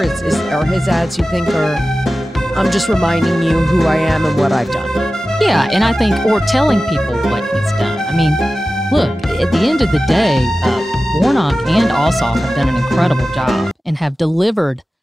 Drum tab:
SD |o-o---o-|--o---o-|--o---oo|-oo-oooo|
BD |o---o---|o---o---|o---o---|o---o---|

SD |--------|--------|--------|--------|
BD |--------|--------|--------|--------|

SD |--o---o-|--o---o-|-oo---oo|-oo-o-oo|
BD |o---o---|o---o---|o---o---|o---o---|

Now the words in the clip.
Is is are his ads you think are I'm just reminding you who I am and what I've done. Yeah, and I think or telling people what he's done. I mean, look, at the end of the day, uh, Warnock and Ossoff have done an incredible job and have delivered